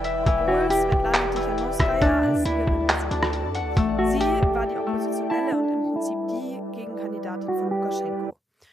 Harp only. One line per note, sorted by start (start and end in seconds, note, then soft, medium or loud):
0.00 0.25 E3 medium
0.00 1.19 A3 medium
0.05 1.77 E5 medium
0.27 0.47 E3 loud
0.48 1.35 E3 medium
1.36 2.07 E3 medium
1.80 3.52 E5 medium
2.02 2.23 D4 loud
2.23 3.10 D4 medium
3.11 5.91 D4 medium
3.55 5.16 F#5 medium
3.77 3.98 A3 medium
3.98 4.86 A3 medium
4.87 8.19 A3 medium
5.30 6.75 A5 medium